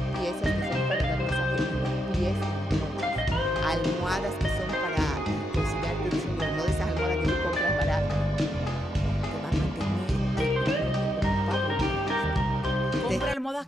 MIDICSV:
0, 0, Header, 1, 6, 480
1, 0, Start_track
1, 0, Key_signature, -3, "minor"
1, 0, Tempo, 567644
1, 851, Time_signature, 4, 2, 24, 8
1, 11278, End_track
2, 0, Start_track
2, 0, Title_t, "Clean electric guitar"
2, 0, Program_c, 0, 27
2, 0, Note_on_c, 0, 72, 124
2, 107, Note_off_c, 0, 72, 0
2, 388, Note_on_c, 0, 75, 102
2, 523, Note_off_c, 0, 75, 0
2, 523, Note_on_c, 0, 77, 84
2, 617, Note_off_c, 0, 77, 0
2, 634, Note_on_c, 0, 72, 92
2, 753, Note_off_c, 0, 72, 0
2, 770, Note_on_c, 0, 75, 101
2, 860, Note_off_c, 0, 75, 0
2, 879, Note_on_c, 0, 77, 101
2, 995, Note_off_c, 0, 77, 0
2, 1014, Note_on_c, 0, 72, 89
2, 1103, Note_off_c, 0, 72, 0
2, 1117, Note_on_c, 0, 72, 118
2, 2036, Note_off_c, 0, 72, 0
2, 2560, Note_on_c, 0, 77, 98
2, 2676, Note_off_c, 0, 77, 0
2, 2691, Note_on_c, 0, 75, 99
2, 2781, Note_off_c, 0, 75, 0
2, 2804, Note_on_c, 0, 72, 97
2, 3438, Note_off_c, 0, 72, 0
2, 3438, Note_on_c, 0, 70, 97
2, 3719, Note_off_c, 0, 70, 0
2, 3761, Note_on_c, 0, 75, 93
2, 3979, Note_off_c, 0, 75, 0
2, 4001, Note_on_c, 0, 72, 90
2, 4116, Note_off_c, 0, 72, 0
2, 4130, Note_on_c, 0, 70, 89
2, 4350, Note_off_c, 0, 70, 0
2, 4370, Note_on_c, 0, 68, 75
2, 4693, Note_off_c, 0, 68, 0
2, 4712, Note_on_c, 0, 68, 101
2, 5167, Note_off_c, 0, 68, 0
2, 5428, Note_on_c, 0, 75, 98
2, 5885, Note_off_c, 0, 75, 0
2, 5908, Note_on_c, 0, 70, 97
2, 6132, Note_off_c, 0, 70, 0
2, 6159, Note_on_c, 0, 72, 99
2, 6378, Note_off_c, 0, 72, 0
2, 6396, Note_on_c, 0, 74, 109
2, 7789, Note_off_c, 0, 74, 0
2, 8796, Note_on_c, 0, 70, 125
2, 8914, Note_off_c, 0, 70, 0
2, 8930, Note_on_c, 0, 72, 91
2, 9020, Note_off_c, 0, 72, 0
2, 9033, Note_on_c, 0, 75, 111
2, 9488, Note_off_c, 0, 75, 0
2, 9507, Note_on_c, 0, 70, 79
2, 9732, Note_off_c, 0, 70, 0
2, 9753, Note_on_c, 0, 72, 98
2, 9873, Note_off_c, 0, 72, 0
2, 9893, Note_on_c, 0, 70, 93
2, 9982, Note_off_c, 0, 70, 0
2, 9996, Note_on_c, 0, 67, 105
2, 10217, Note_off_c, 0, 67, 0
2, 10232, Note_on_c, 0, 70, 96
2, 10238, Note_on_c, 0, 67, 101
2, 10447, Note_off_c, 0, 70, 0
2, 10457, Note_on_c, 0, 70, 67
2, 10458, Note_off_c, 0, 67, 0
2, 10689, Note_off_c, 0, 70, 0
2, 10693, Note_on_c, 0, 72, 87
2, 11160, Note_off_c, 0, 72, 0
2, 11170, Note_on_c, 0, 72, 76
2, 11278, Note_off_c, 0, 72, 0
2, 11278, End_track
3, 0, Start_track
3, 0, Title_t, "Clean electric guitar"
3, 0, Program_c, 1, 27
3, 122, Note_on_c, 1, 67, 84
3, 129, Note_on_c, 1, 63, 77
3, 136, Note_on_c, 1, 60, 77
3, 140, Note_on_c, 1, 55, 70
3, 282, Note_off_c, 1, 67, 0
3, 285, Note_off_c, 1, 63, 0
3, 289, Note_off_c, 1, 60, 0
3, 291, Note_off_c, 1, 55, 0
3, 605, Note_on_c, 1, 67, 74
3, 611, Note_on_c, 1, 63, 78
3, 615, Note_on_c, 1, 60, 62
3, 622, Note_on_c, 1, 55, 60
3, 763, Note_off_c, 1, 67, 0
3, 766, Note_off_c, 1, 63, 0
3, 768, Note_off_c, 1, 60, 0
3, 772, Note_off_c, 1, 55, 0
3, 1088, Note_on_c, 1, 67, 78
3, 1094, Note_on_c, 1, 63, 71
3, 1102, Note_on_c, 1, 60, 59
3, 1105, Note_on_c, 1, 55, 59
3, 1245, Note_off_c, 1, 67, 0
3, 1248, Note_off_c, 1, 63, 0
3, 1252, Note_off_c, 1, 60, 0
3, 1253, Note_off_c, 1, 55, 0
3, 1564, Note_on_c, 1, 67, 75
3, 1574, Note_on_c, 1, 63, 73
3, 1577, Note_on_c, 1, 60, 73
3, 1585, Note_on_c, 1, 55, 72
3, 1723, Note_off_c, 1, 67, 0
3, 1728, Note_off_c, 1, 63, 0
3, 1730, Note_off_c, 1, 60, 0
3, 1733, Note_off_c, 1, 55, 0
3, 2047, Note_on_c, 1, 67, 81
3, 2055, Note_on_c, 1, 63, 68
3, 2060, Note_on_c, 1, 60, 74
3, 2066, Note_on_c, 1, 55, 77
3, 2204, Note_off_c, 1, 67, 0
3, 2208, Note_off_c, 1, 63, 0
3, 2211, Note_off_c, 1, 60, 0
3, 2214, Note_off_c, 1, 55, 0
3, 2526, Note_on_c, 1, 67, 64
3, 2535, Note_on_c, 1, 63, 66
3, 2539, Note_on_c, 1, 60, 66
3, 2544, Note_on_c, 1, 55, 52
3, 2684, Note_off_c, 1, 67, 0
3, 2688, Note_off_c, 1, 63, 0
3, 2690, Note_off_c, 1, 60, 0
3, 2693, Note_off_c, 1, 55, 0
3, 3010, Note_on_c, 1, 68, 82
3, 3015, Note_on_c, 1, 63, 67
3, 3023, Note_on_c, 1, 60, 61
3, 3027, Note_on_c, 1, 54, 59
3, 3166, Note_off_c, 1, 68, 0
3, 3168, Note_off_c, 1, 63, 0
3, 3172, Note_off_c, 1, 60, 0
3, 3174, Note_off_c, 1, 54, 0
3, 3481, Note_on_c, 1, 68, 91
3, 3489, Note_on_c, 1, 63, 77
3, 3495, Note_on_c, 1, 60, 82
3, 3500, Note_on_c, 1, 54, 76
3, 3641, Note_off_c, 1, 68, 0
3, 3645, Note_off_c, 1, 63, 0
3, 3648, Note_off_c, 1, 60, 0
3, 3651, Note_off_c, 1, 54, 0
3, 3966, Note_on_c, 1, 68, 73
3, 3972, Note_on_c, 1, 63, 67
3, 3976, Note_on_c, 1, 60, 66
3, 3983, Note_on_c, 1, 54, 57
3, 4123, Note_off_c, 1, 68, 0
3, 4127, Note_off_c, 1, 63, 0
3, 4128, Note_off_c, 1, 60, 0
3, 4132, Note_off_c, 1, 54, 0
3, 4446, Note_on_c, 1, 68, 72
3, 4454, Note_on_c, 1, 63, 68
3, 4461, Note_on_c, 1, 60, 60
3, 4463, Note_on_c, 1, 54, 60
3, 4604, Note_off_c, 1, 68, 0
3, 4608, Note_off_c, 1, 63, 0
3, 4611, Note_off_c, 1, 60, 0
3, 4612, Note_off_c, 1, 54, 0
3, 4930, Note_on_c, 1, 68, 78
3, 4937, Note_on_c, 1, 63, 69
3, 4943, Note_on_c, 1, 60, 73
3, 4948, Note_on_c, 1, 54, 62
3, 5086, Note_off_c, 1, 68, 0
3, 5089, Note_off_c, 1, 63, 0
3, 5092, Note_off_c, 1, 60, 0
3, 5094, Note_off_c, 1, 54, 0
3, 5410, Note_on_c, 1, 68, 85
3, 5419, Note_on_c, 1, 63, 75
3, 5424, Note_on_c, 1, 60, 76
3, 5429, Note_on_c, 1, 54, 65
3, 5565, Note_off_c, 1, 68, 0
3, 5570, Note_off_c, 1, 63, 0
3, 5572, Note_off_c, 1, 60, 0
3, 5575, Note_off_c, 1, 54, 0
3, 5889, Note_on_c, 1, 68, 71
3, 5896, Note_on_c, 1, 63, 76
3, 5901, Note_on_c, 1, 60, 63
3, 5907, Note_on_c, 1, 54, 53
3, 6045, Note_off_c, 1, 68, 0
3, 6048, Note_off_c, 1, 63, 0
3, 6051, Note_off_c, 1, 60, 0
3, 6054, Note_off_c, 1, 54, 0
3, 6369, Note_on_c, 1, 68, 76
3, 6376, Note_on_c, 1, 63, 73
3, 6381, Note_on_c, 1, 60, 69
3, 6389, Note_on_c, 1, 54, 65
3, 6525, Note_off_c, 1, 68, 0
3, 6529, Note_off_c, 1, 63, 0
3, 6531, Note_off_c, 1, 60, 0
3, 6535, Note_off_c, 1, 54, 0
3, 6848, Note_on_c, 1, 68, 71
3, 6856, Note_on_c, 1, 62, 80
3, 6861, Note_on_c, 1, 59, 62
3, 6867, Note_on_c, 1, 53, 67
3, 7004, Note_off_c, 1, 68, 0
3, 7008, Note_off_c, 1, 62, 0
3, 7011, Note_off_c, 1, 59, 0
3, 7014, Note_off_c, 1, 53, 0
3, 7328, Note_on_c, 1, 68, 92
3, 7336, Note_on_c, 1, 62, 79
3, 7340, Note_on_c, 1, 59, 77
3, 7349, Note_on_c, 1, 53, 78
3, 7485, Note_off_c, 1, 68, 0
3, 7489, Note_off_c, 1, 62, 0
3, 7490, Note_off_c, 1, 59, 0
3, 7495, Note_off_c, 1, 53, 0
3, 7809, Note_on_c, 1, 68, 84
3, 7815, Note_on_c, 1, 62, 81
3, 7825, Note_on_c, 1, 59, 76
3, 7826, Note_on_c, 1, 53, 70
3, 7965, Note_off_c, 1, 68, 0
3, 7968, Note_off_c, 1, 62, 0
3, 7973, Note_off_c, 1, 53, 0
3, 7973, Note_off_c, 1, 59, 0
3, 8293, Note_on_c, 1, 68, 92
3, 8300, Note_on_c, 1, 62, 71
3, 8305, Note_on_c, 1, 59, 79
3, 8312, Note_on_c, 1, 53, 66
3, 8447, Note_off_c, 1, 68, 0
3, 8450, Note_off_c, 1, 62, 0
3, 8453, Note_off_c, 1, 59, 0
3, 8457, Note_off_c, 1, 53, 0
3, 8771, Note_on_c, 1, 67, 80
3, 8778, Note_on_c, 1, 63, 70
3, 8785, Note_on_c, 1, 60, 77
3, 8788, Note_on_c, 1, 55, 64
3, 8926, Note_off_c, 1, 67, 0
3, 8930, Note_off_c, 1, 63, 0
3, 8933, Note_off_c, 1, 60, 0
3, 8934, Note_off_c, 1, 55, 0
3, 9254, Note_on_c, 1, 67, 83
3, 9262, Note_on_c, 1, 63, 81
3, 9268, Note_on_c, 1, 60, 67
3, 9273, Note_on_c, 1, 55, 73
3, 9408, Note_off_c, 1, 67, 0
3, 9412, Note_off_c, 1, 63, 0
3, 9415, Note_off_c, 1, 60, 0
3, 9417, Note_off_c, 1, 55, 0
3, 9733, Note_on_c, 1, 67, 79
3, 9740, Note_on_c, 1, 63, 77
3, 9746, Note_on_c, 1, 60, 71
3, 9750, Note_on_c, 1, 55, 65
3, 9888, Note_off_c, 1, 67, 0
3, 9891, Note_off_c, 1, 63, 0
3, 9894, Note_off_c, 1, 60, 0
3, 9896, Note_off_c, 1, 55, 0
3, 10205, Note_on_c, 1, 67, 80
3, 10213, Note_on_c, 1, 63, 69
3, 10219, Note_on_c, 1, 60, 68
3, 10226, Note_on_c, 1, 55, 65
3, 10364, Note_off_c, 1, 67, 0
3, 10368, Note_off_c, 1, 63, 0
3, 10371, Note_off_c, 1, 60, 0
3, 10374, Note_off_c, 1, 55, 0
3, 10685, Note_on_c, 1, 67, 71
3, 10691, Note_on_c, 1, 63, 60
3, 10695, Note_on_c, 1, 60, 68
3, 10701, Note_on_c, 1, 55, 62
3, 10844, Note_off_c, 1, 67, 0
3, 10847, Note_off_c, 1, 63, 0
3, 10849, Note_off_c, 1, 60, 0
3, 10852, Note_off_c, 1, 55, 0
3, 11166, Note_on_c, 1, 67, 73
3, 11175, Note_on_c, 1, 63, 64
3, 11181, Note_on_c, 1, 60, 70
3, 11184, Note_on_c, 1, 55, 65
3, 11278, Note_off_c, 1, 55, 0
3, 11278, Note_off_c, 1, 60, 0
3, 11278, Note_off_c, 1, 63, 0
3, 11278, Note_off_c, 1, 67, 0
3, 11278, End_track
4, 0, Start_track
4, 0, Title_t, "Tonewheel organ"
4, 0, Program_c, 2, 16
4, 0, Note_on_c, 2, 55, 68
4, 0, Note_on_c, 2, 60, 53
4, 0, Note_on_c, 2, 63, 56
4, 0, Note_on_c, 2, 67, 73
4, 2732, Note_off_c, 2, 55, 0
4, 2733, Note_off_c, 2, 60, 0
4, 2735, Note_off_c, 2, 63, 0
4, 2737, Note_off_c, 2, 67, 0
4, 2765, Note_on_c, 2, 58, 61
4, 2770, Note_on_c, 2, 60, 55
4, 2772, Note_on_c, 2, 63, 56
4, 2775, Note_on_c, 2, 66, 75
4, 6574, Note_off_c, 2, 58, 0
4, 6576, Note_off_c, 2, 60, 0
4, 6577, Note_off_c, 2, 63, 0
4, 6579, Note_off_c, 2, 66, 0
4, 6602, Note_on_c, 2, 56, 65
4, 6605, Note_on_c, 2, 59, 60
4, 6609, Note_on_c, 2, 62, 64
4, 6613, Note_on_c, 2, 65, 70
4, 8492, Note_off_c, 2, 56, 0
4, 8494, Note_off_c, 2, 59, 0
4, 8496, Note_off_c, 2, 62, 0
4, 8498, Note_off_c, 2, 65, 0
4, 8529, Note_on_c, 2, 55, 72
4, 8533, Note_on_c, 2, 60, 73
4, 8536, Note_on_c, 2, 63, 71
4, 8540, Note_on_c, 2, 67, 77
4, 10417, Note_off_c, 2, 55, 0
4, 10419, Note_off_c, 2, 60, 0
4, 10421, Note_off_c, 2, 63, 0
4, 10423, Note_off_c, 2, 67, 0
4, 10452, Note_on_c, 2, 55, 50
4, 10454, Note_on_c, 2, 60, 54
4, 10458, Note_on_c, 2, 63, 55
4, 10462, Note_on_c, 2, 67, 71
4, 11278, Note_off_c, 2, 55, 0
4, 11278, Note_off_c, 2, 60, 0
4, 11278, Note_off_c, 2, 63, 0
4, 11278, Note_off_c, 2, 67, 0
4, 11278, End_track
5, 0, Start_track
5, 0, Title_t, "Fingered electric bass"
5, 0, Program_c, 3, 33
5, 0, Note_on_c, 3, 36, 106
5, 95, Note_off_c, 3, 36, 0
5, 371, Note_on_c, 3, 43, 94
5, 486, Note_off_c, 3, 43, 0
5, 613, Note_on_c, 3, 48, 88
5, 727, Note_off_c, 3, 48, 0
5, 849, Note_on_c, 3, 36, 91
5, 1055, Note_off_c, 3, 36, 0
5, 1095, Note_on_c, 3, 36, 116
5, 1299, Note_off_c, 3, 36, 0
5, 1465, Note_on_c, 3, 36, 79
5, 1671, Note_off_c, 3, 36, 0
5, 1812, Note_on_c, 3, 43, 101
5, 2543, Note_off_c, 3, 43, 0
5, 2671, Note_on_c, 3, 34, 76
5, 2759, Note_off_c, 3, 34, 0
5, 2772, Note_on_c, 3, 32, 105
5, 2977, Note_off_c, 3, 32, 0
5, 3016, Note_on_c, 3, 32, 85
5, 3219, Note_off_c, 3, 32, 0
5, 3389, Note_on_c, 3, 30, 82
5, 3593, Note_off_c, 3, 30, 0
5, 3730, Note_on_c, 3, 32, 104
5, 3936, Note_off_c, 3, 32, 0
5, 4207, Note_on_c, 3, 39, 92
5, 4323, Note_off_c, 3, 39, 0
5, 4449, Note_on_c, 3, 44, 87
5, 4564, Note_off_c, 3, 44, 0
5, 4689, Note_on_c, 3, 32, 88
5, 4895, Note_off_c, 3, 32, 0
5, 4933, Note_on_c, 3, 32, 104
5, 5137, Note_off_c, 3, 32, 0
5, 5306, Note_on_c, 3, 32, 84
5, 5511, Note_off_c, 3, 32, 0
5, 5648, Note_on_c, 3, 39, 95
5, 6380, Note_off_c, 3, 39, 0
5, 6502, Note_on_c, 3, 32, 79
5, 6594, Note_off_c, 3, 32, 0
5, 6609, Note_on_c, 3, 31, 98
5, 6815, Note_off_c, 3, 31, 0
5, 6847, Note_on_c, 3, 31, 94
5, 7054, Note_off_c, 3, 31, 0
5, 7224, Note_on_c, 3, 29, 78
5, 7430, Note_off_c, 3, 29, 0
5, 7571, Note_on_c, 3, 31, 113
5, 7776, Note_off_c, 3, 31, 0
5, 8051, Note_on_c, 3, 38, 94
5, 8166, Note_off_c, 3, 38, 0
5, 8290, Note_on_c, 3, 43, 93
5, 8405, Note_off_c, 3, 43, 0
5, 8532, Note_on_c, 3, 36, 96
5, 8737, Note_off_c, 3, 36, 0
5, 8768, Note_on_c, 3, 36, 110
5, 8975, Note_off_c, 3, 36, 0
5, 9147, Note_on_c, 3, 36, 77
5, 9352, Note_off_c, 3, 36, 0
5, 9490, Note_on_c, 3, 43, 95
5, 10223, Note_off_c, 3, 43, 0
5, 10346, Note_on_c, 3, 39, 74
5, 10437, Note_off_c, 3, 39, 0
5, 10451, Note_on_c, 3, 36, 90
5, 10657, Note_off_c, 3, 36, 0
5, 10689, Note_on_c, 3, 36, 87
5, 10896, Note_off_c, 3, 36, 0
5, 11067, Note_on_c, 3, 34, 64
5, 11273, Note_off_c, 3, 34, 0
5, 11278, End_track
6, 0, Start_track
6, 0, Title_t, "Drums"
6, 132, Note_on_c, 9, 51, 61
6, 216, Note_off_c, 9, 51, 0
6, 370, Note_on_c, 9, 36, 81
6, 373, Note_on_c, 9, 51, 82
6, 385, Note_on_c, 9, 38, 113
6, 454, Note_off_c, 9, 36, 0
6, 458, Note_off_c, 9, 51, 0
6, 470, Note_off_c, 9, 38, 0
6, 611, Note_on_c, 9, 51, 71
6, 695, Note_off_c, 9, 51, 0
6, 845, Note_on_c, 9, 51, 78
6, 848, Note_on_c, 9, 36, 112
6, 930, Note_off_c, 9, 51, 0
6, 932, Note_off_c, 9, 36, 0
6, 1088, Note_on_c, 9, 51, 57
6, 1173, Note_off_c, 9, 51, 0
6, 1332, Note_on_c, 9, 51, 80
6, 1344, Note_on_c, 9, 38, 121
6, 1417, Note_off_c, 9, 51, 0
6, 1428, Note_off_c, 9, 38, 0
6, 1570, Note_on_c, 9, 51, 67
6, 1654, Note_off_c, 9, 51, 0
6, 1810, Note_on_c, 9, 36, 88
6, 1813, Note_on_c, 9, 51, 98
6, 1895, Note_off_c, 9, 36, 0
6, 1897, Note_off_c, 9, 51, 0
6, 2050, Note_on_c, 9, 51, 66
6, 2135, Note_off_c, 9, 51, 0
6, 2289, Note_on_c, 9, 36, 76
6, 2289, Note_on_c, 9, 51, 89
6, 2301, Note_on_c, 9, 38, 110
6, 2374, Note_off_c, 9, 36, 0
6, 2374, Note_off_c, 9, 51, 0
6, 2385, Note_off_c, 9, 38, 0
6, 2531, Note_on_c, 9, 51, 73
6, 2615, Note_off_c, 9, 51, 0
6, 2769, Note_on_c, 9, 51, 89
6, 2770, Note_on_c, 9, 36, 113
6, 2854, Note_off_c, 9, 36, 0
6, 2854, Note_off_c, 9, 51, 0
6, 3008, Note_on_c, 9, 51, 66
6, 3093, Note_off_c, 9, 51, 0
6, 3248, Note_on_c, 9, 51, 103
6, 3260, Note_on_c, 9, 38, 120
6, 3333, Note_off_c, 9, 51, 0
6, 3345, Note_off_c, 9, 38, 0
6, 3488, Note_on_c, 9, 51, 64
6, 3573, Note_off_c, 9, 51, 0
6, 3728, Note_on_c, 9, 51, 88
6, 3729, Note_on_c, 9, 36, 93
6, 3812, Note_off_c, 9, 51, 0
6, 3813, Note_off_c, 9, 36, 0
6, 3968, Note_on_c, 9, 51, 67
6, 4052, Note_off_c, 9, 51, 0
6, 4203, Note_on_c, 9, 51, 90
6, 4207, Note_on_c, 9, 36, 87
6, 4215, Note_on_c, 9, 38, 112
6, 4288, Note_off_c, 9, 51, 0
6, 4291, Note_off_c, 9, 36, 0
6, 4300, Note_off_c, 9, 38, 0
6, 4447, Note_on_c, 9, 51, 73
6, 4532, Note_off_c, 9, 51, 0
6, 4687, Note_on_c, 9, 51, 87
6, 4688, Note_on_c, 9, 36, 119
6, 4772, Note_off_c, 9, 36, 0
6, 4772, Note_off_c, 9, 51, 0
6, 4929, Note_on_c, 9, 51, 69
6, 5013, Note_off_c, 9, 51, 0
6, 5167, Note_on_c, 9, 51, 85
6, 5179, Note_on_c, 9, 38, 127
6, 5251, Note_off_c, 9, 51, 0
6, 5263, Note_off_c, 9, 38, 0
6, 5409, Note_on_c, 9, 51, 63
6, 5494, Note_off_c, 9, 51, 0
6, 5648, Note_on_c, 9, 36, 103
6, 5649, Note_on_c, 9, 51, 94
6, 5732, Note_off_c, 9, 36, 0
6, 5733, Note_off_c, 9, 51, 0
6, 5890, Note_on_c, 9, 51, 53
6, 5974, Note_off_c, 9, 51, 0
6, 6128, Note_on_c, 9, 36, 85
6, 6128, Note_on_c, 9, 51, 89
6, 6140, Note_on_c, 9, 38, 118
6, 6212, Note_off_c, 9, 51, 0
6, 6213, Note_off_c, 9, 36, 0
6, 6224, Note_off_c, 9, 38, 0
6, 6369, Note_on_c, 9, 51, 81
6, 6453, Note_off_c, 9, 51, 0
6, 6608, Note_on_c, 9, 51, 93
6, 6609, Note_on_c, 9, 36, 125
6, 6692, Note_off_c, 9, 51, 0
6, 6693, Note_off_c, 9, 36, 0
6, 6853, Note_on_c, 9, 51, 65
6, 6937, Note_off_c, 9, 51, 0
6, 7087, Note_on_c, 9, 51, 106
6, 7099, Note_on_c, 9, 38, 120
6, 7172, Note_off_c, 9, 51, 0
6, 7184, Note_off_c, 9, 38, 0
6, 7330, Note_on_c, 9, 51, 66
6, 7414, Note_off_c, 9, 51, 0
6, 7570, Note_on_c, 9, 36, 89
6, 7570, Note_on_c, 9, 51, 101
6, 7654, Note_off_c, 9, 51, 0
6, 7655, Note_off_c, 9, 36, 0
6, 7812, Note_on_c, 9, 51, 65
6, 7897, Note_off_c, 9, 51, 0
6, 8051, Note_on_c, 9, 36, 86
6, 8053, Note_on_c, 9, 51, 91
6, 8065, Note_on_c, 9, 38, 121
6, 8135, Note_off_c, 9, 36, 0
6, 8138, Note_off_c, 9, 51, 0
6, 8149, Note_off_c, 9, 38, 0
6, 8293, Note_on_c, 9, 51, 81
6, 8377, Note_off_c, 9, 51, 0
6, 8532, Note_on_c, 9, 36, 117
6, 8533, Note_on_c, 9, 51, 99
6, 8616, Note_off_c, 9, 36, 0
6, 8618, Note_off_c, 9, 51, 0
6, 8774, Note_on_c, 9, 51, 69
6, 8858, Note_off_c, 9, 51, 0
6, 9011, Note_on_c, 9, 51, 82
6, 9023, Note_on_c, 9, 38, 119
6, 9095, Note_off_c, 9, 51, 0
6, 9107, Note_off_c, 9, 38, 0
6, 9251, Note_on_c, 9, 51, 67
6, 9336, Note_off_c, 9, 51, 0
6, 9489, Note_on_c, 9, 51, 98
6, 9490, Note_on_c, 9, 36, 90
6, 9573, Note_off_c, 9, 51, 0
6, 9574, Note_off_c, 9, 36, 0
6, 9732, Note_on_c, 9, 51, 60
6, 9816, Note_off_c, 9, 51, 0
6, 9971, Note_on_c, 9, 36, 83
6, 9974, Note_on_c, 9, 51, 98
6, 9985, Note_on_c, 9, 38, 127
6, 10056, Note_off_c, 9, 36, 0
6, 10058, Note_off_c, 9, 51, 0
6, 10070, Note_off_c, 9, 38, 0
6, 10211, Note_on_c, 9, 51, 77
6, 10296, Note_off_c, 9, 51, 0
6, 10449, Note_on_c, 9, 51, 86
6, 10451, Note_on_c, 9, 36, 105
6, 10533, Note_off_c, 9, 51, 0
6, 10536, Note_off_c, 9, 36, 0
6, 10691, Note_on_c, 9, 51, 62
6, 10776, Note_off_c, 9, 51, 0
6, 10928, Note_on_c, 9, 51, 91
6, 10940, Note_on_c, 9, 38, 123
6, 11012, Note_off_c, 9, 51, 0
6, 11024, Note_off_c, 9, 38, 0
6, 11165, Note_on_c, 9, 51, 61
6, 11250, Note_off_c, 9, 51, 0
6, 11278, End_track
0, 0, End_of_file